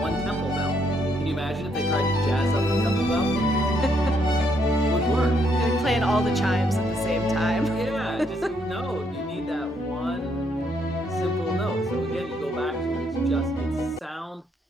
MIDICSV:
0, 0, Header, 1, 6, 480
1, 0, Start_track
1, 0, Key_signature, 2, "major"
1, 0, Tempo, 411523
1, 113, Time_signature, 4, 2, 24, 8
1, 6352, Tempo, 435414
1, 10672, Tempo, 419874
1, 15959, End_track
2, 0, Start_track
2, 0, Title_t, "Violin section"
2, 0, Program_c, 0, 48
2, 1, Note_on_c, 0, 79, 90
2, 99, Note_on_c, 0, 78, 103
2, 117, Note_off_c, 0, 79, 0
2, 342, Note_on_c, 0, 79, 103
2, 346, Note_off_c, 0, 78, 0
2, 436, Note_off_c, 0, 79, 0
2, 580, Note_on_c, 0, 78, 104
2, 821, Note_off_c, 0, 78, 0
2, 828, Note_on_c, 0, 76, 97
2, 1062, Note_on_c, 0, 74, 93
2, 1071, Note_off_c, 0, 76, 0
2, 1552, Note_off_c, 0, 74, 0
2, 2044, Note_on_c, 0, 79, 122
2, 2266, Note_off_c, 0, 79, 0
2, 2278, Note_on_c, 0, 83, 118
2, 2519, Note_off_c, 0, 83, 0
2, 2525, Note_on_c, 0, 81, 118
2, 2761, Note_off_c, 0, 81, 0
2, 2764, Note_on_c, 0, 83, 104
2, 2995, Note_off_c, 0, 83, 0
2, 2996, Note_on_c, 0, 88, 111
2, 3465, Note_on_c, 0, 86, 103
2, 3473, Note_off_c, 0, 88, 0
2, 3941, Note_on_c, 0, 83, 119
2, 3947, Note_off_c, 0, 86, 0
2, 4417, Note_on_c, 0, 81, 100
2, 4430, Note_off_c, 0, 83, 0
2, 4786, Note_off_c, 0, 81, 0
2, 4798, Note_on_c, 0, 79, 97
2, 4846, Note_off_c, 0, 79, 0
2, 4912, Note_on_c, 0, 78, 125
2, 5144, Note_on_c, 0, 74, 110
2, 5148, Note_off_c, 0, 78, 0
2, 5384, Note_on_c, 0, 76, 114
2, 5387, Note_off_c, 0, 74, 0
2, 5857, Note_off_c, 0, 76, 0
2, 5859, Note_on_c, 0, 78, 106
2, 6226, Note_off_c, 0, 78, 0
2, 6242, Note_on_c, 0, 79, 96
2, 6337, Note_on_c, 0, 81, 115
2, 6355, Note_off_c, 0, 79, 0
2, 6807, Note_on_c, 0, 79, 99
2, 6812, Note_off_c, 0, 81, 0
2, 7276, Note_off_c, 0, 79, 0
2, 7284, Note_on_c, 0, 78, 95
2, 7769, Note_off_c, 0, 78, 0
2, 7779, Note_on_c, 0, 76, 104
2, 9216, Note_off_c, 0, 76, 0
2, 9727, Note_on_c, 0, 66, 58
2, 10393, Note_off_c, 0, 66, 0
2, 10434, Note_on_c, 0, 64, 60
2, 10667, Note_off_c, 0, 64, 0
2, 10668, Note_on_c, 0, 62, 63
2, 11146, Note_off_c, 0, 62, 0
2, 11147, Note_on_c, 0, 59, 64
2, 11616, Note_on_c, 0, 61, 58
2, 11622, Note_off_c, 0, 59, 0
2, 12095, Note_on_c, 0, 64, 68
2, 12111, Note_off_c, 0, 61, 0
2, 12581, Note_off_c, 0, 64, 0
2, 12588, Note_on_c, 0, 66, 76
2, 13049, Note_off_c, 0, 66, 0
2, 13062, Note_on_c, 0, 66, 69
2, 13297, Note_on_c, 0, 69, 68
2, 13307, Note_off_c, 0, 66, 0
2, 13546, Note_on_c, 0, 79, 60
2, 13549, Note_off_c, 0, 69, 0
2, 13637, Note_off_c, 0, 79, 0
2, 13798, Note_on_c, 0, 79, 61
2, 13889, Note_off_c, 0, 79, 0
2, 14037, Note_on_c, 0, 79, 58
2, 14129, Note_off_c, 0, 79, 0
2, 14277, Note_on_c, 0, 79, 59
2, 14369, Note_off_c, 0, 79, 0
2, 14497, Note_on_c, 0, 79, 63
2, 14589, Note_off_c, 0, 79, 0
2, 14745, Note_on_c, 0, 79, 59
2, 14837, Note_off_c, 0, 79, 0
2, 14983, Note_on_c, 0, 79, 60
2, 15074, Note_off_c, 0, 79, 0
2, 15214, Note_on_c, 0, 79, 58
2, 15306, Note_off_c, 0, 79, 0
2, 15464, Note_on_c, 0, 78, 64
2, 15555, Note_off_c, 0, 78, 0
2, 15713, Note_on_c, 0, 78, 64
2, 15804, Note_off_c, 0, 78, 0
2, 15959, End_track
3, 0, Start_track
3, 0, Title_t, "Violin section"
3, 0, Program_c, 1, 48
3, 0, Note_on_c, 1, 69, 66
3, 0, Note_on_c, 1, 74, 62
3, 1995, Note_off_c, 1, 74, 0
3, 1996, Note_off_c, 1, 69, 0
3, 2036, Note_on_c, 1, 67, 74
3, 2041, Note_on_c, 1, 71, 80
3, 2484, Note_off_c, 1, 67, 0
3, 2522, Note_on_c, 1, 67, 80
3, 3428, Note_off_c, 1, 71, 0
3, 3456, Note_off_c, 1, 67, 0
3, 3473, Note_on_c, 1, 67, 77
3, 3477, Note_on_c, 1, 71, 80
3, 3941, Note_off_c, 1, 67, 0
3, 3943, Note_off_c, 1, 71, 0
3, 3954, Note_on_c, 1, 74, 74
3, 3958, Note_on_c, 1, 66, 73
3, 4412, Note_off_c, 1, 66, 0
3, 4426, Note_on_c, 1, 66, 85
3, 4898, Note_off_c, 1, 74, 0
3, 4901, Note_off_c, 1, 66, 0
3, 4912, Note_on_c, 1, 74, 74
3, 4913, Note_on_c, 1, 69, 77
3, 5377, Note_off_c, 1, 69, 0
3, 5381, Note_off_c, 1, 74, 0
3, 5391, Note_on_c, 1, 69, 81
3, 5394, Note_on_c, 1, 74, 80
3, 5860, Note_off_c, 1, 69, 0
3, 5862, Note_off_c, 1, 74, 0
3, 5874, Note_on_c, 1, 66, 77
3, 5874, Note_on_c, 1, 71, 78
3, 6321, Note_off_c, 1, 66, 0
3, 6321, Note_off_c, 1, 71, 0
3, 6352, Note_on_c, 1, 71, 88
3, 6355, Note_on_c, 1, 66, 89
3, 6807, Note_off_c, 1, 71, 0
3, 6812, Note_off_c, 1, 66, 0
3, 6820, Note_on_c, 1, 71, 80
3, 6826, Note_on_c, 1, 67, 80
3, 7754, Note_off_c, 1, 71, 0
3, 7774, Note_on_c, 1, 73, 82
3, 7776, Note_off_c, 1, 67, 0
3, 7779, Note_on_c, 1, 69, 75
3, 9467, Note_off_c, 1, 73, 0
3, 9503, Note_off_c, 1, 69, 0
3, 9727, Note_on_c, 1, 66, 53
3, 10393, Note_off_c, 1, 66, 0
3, 10433, Note_on_c, 1, 64, 57
3, 10671, Note_off_c, 1, 64, 0
3, 10682, Note_on_c, 1, 62, 63
3, 11153, Note_off_c, 1, 62, 0
3, 11158, Note_on_c, 1, 59, 70
3, 11628, Note_off_c, 1, 59, 0
3, 11632, Note_on_c, 1, 61, 59
3, 12117, Note_on_c, 1, 64, 71
3, 12119, Note_off_c, 1, 61, 0
3, 12602, Note_off_c, 1, 64, 0
3, 12616, Note_on_c, 1, 66, 75
3, 13053, Note_off_c, 1, 66, 0
3, 13066, Note_on_c, 1, 66, 80
3, 13158, Note_off_c, 1, 66, 0
3, 13318, Note_on_c, 1, 69, 70
3, 13410, Note_off_c, 1, 69, 0
3, 13562, Note_on_c, 1, 71, 58
3, 13654, Note_off_c, 1, 71, 0
3, 13804, Note_on_c, 1, 71, 48
3, 13895, Note_off_c, 1, 71, 0
3, 14038, Note_on_c, 1, 71, 62
3, 14130, Note_off_c, 1, 71, 0
3, 14285, Note_on_c, 1, 71, 60
3, 14377, Note_off_c, 1, 71, 0
3, 14520, Note_on_c, 1, 71, 61
3, 14611, Note_off_c, 1, 71, 0
3, 14767, Note_on_c, 1, 71, 55
3, 14859, Note_off_c, 1, 71, 0
3, 15013, Note_on_c, 1, 71, 67
3, 15104, Note_off_c, 1, 71, 0
3, 15250, Note_on_c, 1, 71, 53
3, 15342, Note_off_c, 1, 71, 0
3, 15478, Note_on_c, 1, 71, 68
3, 15570, Note_off_c, 1, 71, 0
3, 15723, Note_on_c, 1, 71, 61
3, 15814, Note_off_c, 1, 71, 0
3, 15959, End_track
4, 0, Start_track
4, 0, Title_t, "Cello section"
4, 0, Program_c, 2, 48
4, 117, Note_on_c, 2, 42, 69
4, 2041, Note_off_c, 2, 42, 0
4, 2045, Note_on_c, 2, 43, 75
4, 3430, Note_off_c, 2, 43, 0
4, 3477, Note_on_c, 2, 40, 83
4, 3948, Note_on_c, 2, 38, 85
4, 3953, Note_off_c, 2, 40, 0
4, 5869, Note_off_c, 2, 38, 0
4, 5875, Note_on_c, 2, 39, 80
4, 6778, Note_off_c, 2, 39, 0
4, 6820, Note_on_c, 2, 40, 77
4, 7285, Note_on_c, 2, 43, 81
4, 7292, Note_off_c, 2, 40, 0
4, 7770, Note_off_c, 2, 43, 0
4, 7770, Note_on_c, 2, 45, 71
4, 9235, Note_on_c, 2, 64, 75
4, 9241, Note_off_c, 2, 45, 0
4, 9323, Note_off_c, 2, 64, 0
4, 9480, Note_on_c, 2, 67, 73
4, 9722, Note_off_c, 2, 67, 0
4, 9722, Note_on_c, 2, 66, 62
4, 10435, Note_off_c, 2, 66, 0
4, 10438, Note_on_c, 2, 64, 60
4, 10526, Note_off_c, 2, 64, 0
4, 10662, Note_on_c, 2, 62, 65
4, 11142, Note_off_c, 2, 62, 0
4, 11159, Note_on_c, 2, 59, 70
4, 11628, Note_off_c, 2, 59, 0
4, 11637, Note_on_c, 2, 61, 60
4, 12122, Note_off_c, 2, 61, 0
4, 12123, Note_on_c, 2, 64, 72
4, 12605, Note_off_c, 2, 64, 0
4, 12606, Note_on_c, 2, 66, 78
4, 13062, Note_off_c, 2, 66, 0
4, 13076, Note_on_c, 2, 66, 83
4, 13315, Note_off_c, 2, 66, 0
4, 13315, Note_on_c, 2, 69, 82
4, 13553, Note_off_c, 2, 69, 0
4, 13553, Note_on_c, 2, 67, 86
4, 14264, Note_off_c, 2, 67, 0
4, 14282, Note_on_c, 2, 66, 82
4, 14512, Note_on_c, 2, 64, 90
4, 14522, Note_off_c, 2, 66, 0
4, 14986, Note_off_c, 2, 64, 0
4, 14994, Note_on_c, 2, 61, 101
4, 15466, Note_off_c, 2, 61, 0
4, 15471, Note_on_c, 2, 63, 84
4, 15950, Note_off_c, 2, 63, 0
4, 15959, End_track
5, 0, Start_track
5, 0, Title_t, "Viola section"
5, 0, Program_c, 3, 48
5, 0, Note_on_c, 3, 57, 65
5, 0, Note_on_c, 3, 66, 63
5, 1990, Note_off_c, 3, 66, 0
5, 1991, Note_off_c, 3, 57, 0
5, 2037, Note_on_c, 3, 59, 79
5, 2040, Note_on_c, 3, 64, 84
5, 2950, Note_off_c, 3, 59, 0
5, 2998, Note_on_c, 3, 55, 82
5, 3237, Note_off_c, 3, 55, 0
5, 3237, Note_on_c, 3, 57, 86
5, 3468, Note_on_c, 3, 59, 88
5, 3474, Note_off_c, 3, 57, 0
5, 3709, Note_off_c, 3, 59, 0
5, 3718, Note_on_c, 3, 55, 79
5, 3905, Note_off_c, 3, 64, 0
5, 3954, Note_off_c, 3, 55, 0
5, 3958, Note_on_c, 3, 57, 80
5, 3961, Note_on_c, 3, 62, 85
5, 4188, Note_on_c, 3, 55, 89
5, 4196, Note_off_c, 3, 57, 0
5, 4432, Note_off_c, 3, 55, 0
5, 4441, Note_on_c, 3, 54, 81
5, 5371, Note_off_c, 3, 62, 0
5, 5385, Note_on_c, 3, 57, 81
5, 5385, Note_on_c, 3, 62, 87
5, 5395, Note_off_c, 3, 54, 0
5, 5858, Note_off_c, 3, 62, 0
5, 5867, Note_off_c, 3, 57, 0
5, 5872, Note_on_c, 3, 66, 81
5, 5876, Note_on_c, 3, 59, 85
5, 6320, Note_off_c, 3, 66, 0
5, 6322, Note_off_c, 3, 59, 0
5, 6352, Note_on_c, 3, 59, 81
5, 6354, Note_on_c, 3, 66, 80
5, 6810, Note_off_c, 3, 59, 0
5, 6811, Note_off_c, 3, 66, 0
5, 6819, Note_on_c, 3, 64, 80
5, 6822, Note_on_c, 3, 59, 79
5, 7755, Note_off_c, 3, 59, 0
5, 7761, Note_off_c, 3, 64, 0
5, 7773, Note_on_c, 3, 57, 72
5, 7774, Note_on_c, 3, 64, 75
5, 9466, Note_off_c, 3, 57, 0
5, 9466, Note_off_c, 3, 64, 0
5, 9731, Note_on_c, 3, 54, 54
5, 10395, Note_off_c, 3, 54, 0
5, 10430, Note_on_c, 3, 52, 61
5, 10664, Note_on_c, 3, 50, 59
5, 10670, Note_off_c, 3, 52, 0
5, 11145, Note_on_c, 3, 59, 67
5, 11153, Note_off_c, 3, 50, 0
5, 11621, Note_off_c, 3, 59, 0
5, 11633, Note_on_c, 3, 49, 59
5, 12115, Note_on_c, 3, 52, 67
5, 12120, Note_off_c, 3, 49, 0
5, 12601, Note_off_c, 3, 52, 0
5, 12605, Note_on_c, 3, 54, 70
5, 13074, Note_off_c, 3, 54, 0
5, 13089, Note_on_c, 3, 54, 79
5, 13180, Note_off_c, 3, 54, 0
5, 13330, Note_on_c, 3, 57, 74
5, 13561, Note_off_c, 3, 57, 0
5, 13561, Note_on_c, 3, 59, 60
5, 13652, Note_off_c, 3, 59, 0
5, 13815, Note_on_c, 3, 59, 58
5, 13906, Note_off_c, 3, 59, 0
5, 14059, Note_on_c, 3, 59, 56
5, 14150, Note_off_c, 3, 59, 0
5, 14295, Note_on_c, 3, 59, 56
5, 14386, Note_off_c, 3, 59, 0
5, 14533, Note_on_c, 3, 59, 56
5, 14624, Note_off_c, 3, 59, 0
5, 14754, Note_on_c, 3, 59, 61
5, 14845, Note_off_c, 3, 59, 0
5, 14989, Note_on_c, 3, 59, 65
5, 15080, Note_off_c, 3, 59, 0
5, 15242, Note_on_c, 3, 59, 57
5, 15333, Note_off_c, 3, 59, 0
5, 15482, Note_on_c, 3, 59, 70
5, 15574, Note_off_c, 3, 59, 0
5, 15728, Note_on_c, 3, 59, 64
5, 15819, Note_off_c, 3, 59, 0
5, 15959, End_track
6, 0, Start_track
6, 0, Title_t, "Double bass section"
6, 0, Program_c, 4, 48
6, 108, Note_on_c, 4, 30, 75
6, 2037, Note_off_c, 4, 30, 0
6, 2042, Note_on_c, 4, 31, 83
6, 3429, Note_off_c, 4, 31, 0
6, 3477, Note_on_c, 4, 28, 78
6, 3953, Note_off_c, 4, 28, 0
6, 3958, Note_on_c, 4, 38, 91
6, 5874, Note_off_c, 4, 38, 0
6, 5874, Note_on_c, 4, 39, 86
6, 6778, Note_off_c, 4, 39, 0
6, 6821, Note_on_c, 4, 28, 75
6, 7292, Note_off_c, 4, 28, 0
6, 7294, Note_on_c, 4, 31, 66
6, 7774, Note_off_c, 4, 31, 0
6, 7774, Note_on_c, 4, 33, 83
6, 9501, Note_off_c, 4, 33, 0
6, 9726, Note_on_c, 4, 42, 59
6, 10393, Note_off_c, 4, 42, 0
6, 10438, Note_on_c, 4, 40, 62
6, 10526, Note_off_c, 4, 40, 0
6, 10671, Note_on_c, 4, 38, 61
6, 11147, Note_off_c, 4, 38, 0
6, 11154, Note_on_c, 4, 35, 59
6, 11632, Note_on_c, 4, 37, 58
6, 11635, Note_off_c, 4, 35, 0
6, 12109, Note_off_c, 4, 37, 0
6, 12120, Note_on_c, 4, 40, 62
6, 12594, Note_off_c, 4, 40, 0
6, 12599, Note_on_c, 4, 42, 67
6, 13065, Note_off_c, 4, 42, 0
6, 13079, Note_on_c, 4, 42, 75
6, 13316, Note_off_c, 4, 42, 0
6, 13317, Note_on_c, 4, 45, 85
6, 13559, Note_off_c, 4, 45, 0
6, 13560, Note_on_c, 4, 40, 73
6, 13985, Note_off_c, 4, 40, 0
6, 14035, Note_on_c, 4, 40, 62
6, 14462, Note_off_c, 4, 40, 0
6, 14520, Note_on_c, 4, 40, 60
6, 14942, Note_off_c, 4, 40, 0
6, 14998, Note_on_c, 4, 40, 78
6, 15421, Note_off_c, 4, 40, 0
6, 15479, Note_on_c, 4, 39, 77
6, 15898, Note_off_c, 4, 39, 0
6, 15959, End_track
0, 0, End_of_file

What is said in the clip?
one temple bell. Can you imagine if they tried to jazz up the temple bell? It wouldn't work. Be like playing all the chimes at the same time. yeah just no you need that one simple note. So again you go back to it's just it's sound